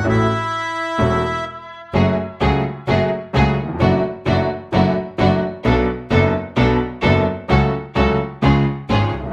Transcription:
X:1
M:4/4
L:1/16
Q:1/4=129
K:A
V:1 name="Bandoneon"
[Ee]12 z4 | [K:F#m] z16 | z16 | z16 |
z16 |]
V:2 name="String section"
z16 | [K:F#m] [A,FG]2 z2 [A,FG]2 z2 [A,FG]2 z2 [A,FG]2 z2 | [DEF]2 z2 [DEF]2 z2 [DEF]2 z2 [DEF]2 z2 | [B,DA]2 z2 [B,DA]2 z2 [B,DA]2 z2 [B,DA]2 z2 |
[CFA]2 z2 [CFA]2 z2 [C^EG]2 z2 [CEG]2 z2 |]
V:3 name="Grand piano" clef=bass
[A,,,A,,E,A,CF]2 z6 [E,,,E,,E,A,CF]2 z6 | [K:F#m] [F,,F,A,CG]2 z2 [C,,C,F,A,CG]2 z2 [F,,F,A,CG]2 z2 [C,,C,F,A,CG]2 z/2 ^D,,/2 E,,/2 ^E,,/2 | [F,,E,F,A,DF]2 z2 [F,,E,F,A,DF]2 z2 [F,,E,F,A,DF]2 z2 [F,,E,F,A,DF]2 z2 | [B,,,B,,F,B,DA]2 z2 [F,,,F,,F,B,DA]2 z2 [B,,,B,,F,B,DA]2 z2 [F,,,F,,F,B,DA]2 z2 |
[C,,C,F,A,CA]2 z2 [C,,C,F,A,CA]2 z2 [C,,C,^E,G,CG]2 z2 [G,,,G,,E,G,CG]2 z/2 B,,,/2 ^B,,,/2 z/2 |]
V:4 name="Double bass" clef=bass
A,,,2 z6 E,,,2 z6 | [K:F#m] F,,,2 z2 C,,2 z2 F,,,2 z2 C,,2 z2 | F,,,2 z2 F,,,2 z2 F,,,2 z2 F,,,2 z2 | B,,,2 z2 F,,,2 z2 B,,,2 z2 F,,,2 z2 |
C,,2 z2 C,,2 z2 C,,2 z2 G,,,2 ^B,,,2 |]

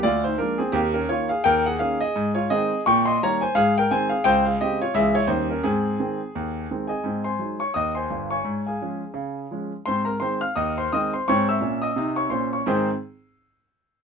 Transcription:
X:1
M:4/4
L:1/8
Q:"Swing" 1/4=171
K:Ab
V:1 name="Grand piano"
[F=d] [Ec] [=DB] [CA] [B,G] [_DB] [F_d] [Af] | [Bg] [A_g] [Af] [Ae]2 [Fd] [Ae]2 | [gd'] [ec'] [db] [ca] [Af] [Bg] [ca] [Af] | [cg] [Af] [Ge] [Fd] [A_f] [_Fd] [Ec] [DB] |
[CA]6- [CA] [Aea]- | [Aea] [cac']2 [dd'] [ee'] [cac']2 [dad']- | [dad'] [Afa]4- [Afa] z2 | [cc'] [Bb] [cc'] [ff'] [ee'] [cc'] [ee'] [cc'] |
[dd'] [_fd'_f']2 [ee']2 [dd'] [cc'] [dd'] | [A,,E,CEAcc'] z6 z |]
V:2 name="Grand piano" clef=bass
=D,,2 [F,A,B,]2 E,,2 [E,B,]2 | E,,2 [E,B,D]2 A,,2 [E,A,C]2 | B,,2 [E,G,B,]2 A,,2 [E,A,C]2 | D,,2 [D,A,C]2 [D,,_F,A,D]2 [E,,E,G,D]2 |
A,,2 [E,A,C]2 E,,2 [E,A,C]2 | [A,,C]2 [_G,A,E]2 E,,2 [=G,,,G,,]2 | A,,2 [F,A,D]2 D,2 [F,A,D]2 | [A,,C]2 [E,A,C]2 E,,2 [E,A,C]2 |
[A,,C]2 [B,,D]2 [C,E]2 [B,,D]2 | z8 |]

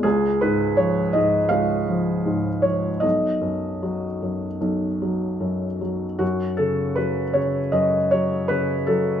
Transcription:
X:1
M:4/4
L:1/8
Q:1/4=78
K:F#dor
V:1 name="Felt piano"
G B c d ^e3 c | d6- d z | F A B c d c B A |]
V:2 name="Felt piano" clef=bass
C,, G,, ^E, G,, C,, E, G,, E, | B,,, F,, F, F,, B,,, F, F,, F, | F,, C, F, C, F,, F, C, F, |]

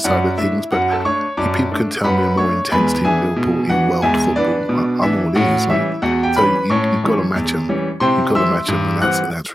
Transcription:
X:1
M:2/4
L:1/16
Q:"Swing 16ths" 1/4=90
K:Amix
V:1 name="Grand piano"
[Fdf]2 [Ee]2 [Ff] [Aa] [cc']2 | [dad']4 [Bfb]2 [cc']2 | [B^gb]2 [^Geg]4 [Ff]2 | [^Ge^g]2 [DBd]4 [Ee]2 |
[Ff]2 [Ee]2 [Ff] [Gg] [Bb]2 | [cac']4 z4 | [K:Clyd] [cgc']2 [ec'e']4 [ff']2 |]
V:2 name="Grand piano" clef=bass
F,,2 [A,D]2 F,,2 [A,D]2 | F,,2 [A,D]2 F,,2 [A,D]2 | [E,,^G,]2 [E,B,D]2 B,,2 [E,B,D]2 | [E,,^G,]2 [E,B,]2 B,,2 [E,B,D]2 |
[A,,C]2 [E,G,C]2 E,,2 [E,G,C]2 | [A,,C]2 [E,G,C]2 E,,2 [E,G,C]2 | [K:Clyd] [C,E]2 [E,G,C]2 G,,2 [E,G,C]2 |]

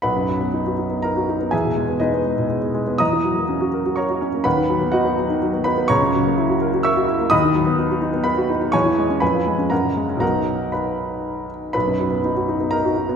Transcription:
X:1
M:3/4
L:1/16
Q:1/4=123
K:B
V:1 name="Grand piano"
[Bfb]8 [Aa]4 | [Geg]4 [DBd]8 | [dad']8 [cac']4 | [Bfb]4 [Fdf]6 [Bb]2 |
[cac']8 [ec'e']4 | [dbd']8 [Bb]2 z2 | [cgc']4 [Bgb]4 [Afa]4 | [Afa]4 [Bfb]6 z2 |
[Bb]8 [Aa]4 |]
V:2 name="Grand piano"
B,,, F,, F, B, D F D B, D F D B, | E,, B,, G, B, G, B, G, B,, G, B, G, B, | E,, E, F, A, C F A F A F C A, | D,, D, F, B, D B, F, D, F, B, D B, |
C,, C, F, A, E F A F A F E A, | D,, D, F, B, D F D B, D F D B, | E,, E, G, C ^E,, ^E, G, C F,, C, G, C | [B,,,F,B,D]12 |
B,,, F,, F, B, D F D B, D F D B, |]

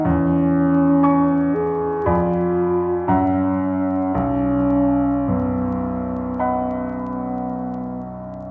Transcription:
X:1
M:4/4
L:1/8
Q:1/4=56
K:B
V:1 name="Grand piano"
E,,2 [gc']2 [=F,,=d_a_c']2 [^F,,ef^a]2 | B,,,2 F,,2 [dfb]4 |]
V:2 name="French horn"
C3 G =F2 C2 | C2 B,4- B, z |]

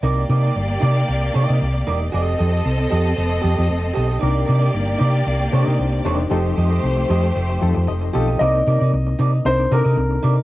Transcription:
X:1
M:4/4
L:1/16
Q:1/4=115
K:Cdor
V:1 name="Grand piano"
z16 | z16 | z16 | z16 |
e8 c2 B6 |]
V:2 name="Clean electric guitar"
[EBd] z [EBd] [EBd] z2 [EBd] z3 [EBd] [EBe] z2 [EBd] z | [GAe]2 [GAe] [GAe] z2 [GAe] z3 [GAe] [GAe] z2 [GAe] [GAe] | [EBd] z [EBd] [EBd] z2 [EBd] z3 [EBd] [EBe] z2 [EBd]2 | [GAe] z [GAe] [GAe] z2 [GAe] z6 z [GAe] [GAe] |
[EBd] z [EBd] [EBd] z2 [EBd] z3 [EBd] [EBe] z2 [EBd] z |]
V:3 name="String section"
[B,Gd]16 | [CAe]16 | [B,Gd]16 | [A,Gc]16 |
z16 |]
V:4 name="Reed electric piano"
z16 | z16 | [C,CDEB]6 z4 [C,CDEc]2 z2 [C,CDEc]2 | [F,CEGA]6 z4 [F,CEGA]2 e2 [F,CEGAf]2 |
[C,B,CEB]6 z2 [C,CDEB]2 [C,CDEAB]4 z2 |]
V:5 name="Fingered electric bass" clef=bass
C,,2 C,2 G,,,2 C,2 C,,2 C, C, C,,2 =E,,,2 | F,,,2 F,,2 C,,2 F,,2 F,,,2 F,, F,, F,,,2 =B,,,2 | C,,2 C,2 G,,,2 C,2 C,,2 C, C, C,,2 =E,,,2 | F,,,2 F,,2 C,,2 F,,2 F,,,2 F,, F,, F,,,2 =B,,,2 |
C,,2 C, C, C,,2 C,2 C,,2 C, C, C,,2 C,2 |]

